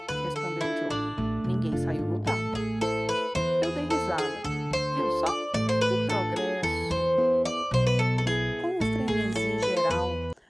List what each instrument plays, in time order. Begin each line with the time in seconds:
0.08 upright bass D2, steel-string acoustic guitar D3, bouzouki B4
0.36 bouzouki A4
0.61 steel-string acoustic guitar D4 F4, bouzouki E4
0.65 steel-string acoustic guitar A4
0.90 upright bass A1, bouzouki D4
1.18 upright bass A1, steel-string acoustic guitar A3
1.44 upright bass E1
1.72 upright bass F1, steel-string acoustic guitar D4 F4 A4
1.99 upright bass G#1
2.25 upright bass A1, steel-string acoustic guitar A3, bouzouki A4
2.53 upright bass A1, bouzouki G#4
2.81 steel-string acoustic guitar E4 A4 C5, bouzouki A4
3.09 bouzouki B4
3.35 upright bass E2, steel-string acoustic guitar E3, bouzouki C5
3.63 bouzouki G#4
3.90 steel-string acoustic guitar E4 A4 C5, bouzouki A4
4.18 bouzouki G#4
4.44 upright bass D2, steel-string acoustic guitar D3, bouzouki A4
4.71 upright bass D2, bouzouki C5
4.98 steel-string acoustic guitar D4 F4 A4
5.26 bouzouki D5
5.54 upright bass A1, steel-string acoustic guitar A3, bouzouki D5
5.69 bouzouki C5
5.81 bouzouki B4
6.08 steel-string acoustic guitar D4 F4 A4, bouzouki A4
6.36 bouzouki G#4
6.63 upright bass E2, steel-string acoustic guitar E3, bouzouki A4
6.90 upright bass E2, bouzouki C5
7.18 steel-string acoustic guitar B3 E4 G#4
7.45 bouzouki D5
7.71 upright bass B1, steel-string acoustic guitar B2, bouzouki C5
7.87 bouzouki B4
7.99 bouzouki A4
8.18 bouzouki A4
8.26 steel-string acoustic guitar B3 E4 G#4, bouzouki G#4
8.80 upright bass A1, steel-string acoustic guitar A3, bouzouki A4
9.07 upright bass A1, bouzouki G#4
9.35 steel-string acoustic guitar E4 A4 C#5, bouzouki A4
9.62 bouzouki B4
9.77 bouzouki C5
9.89 upright bass E2, steel-string acoustic guitar E3, bouzouki B4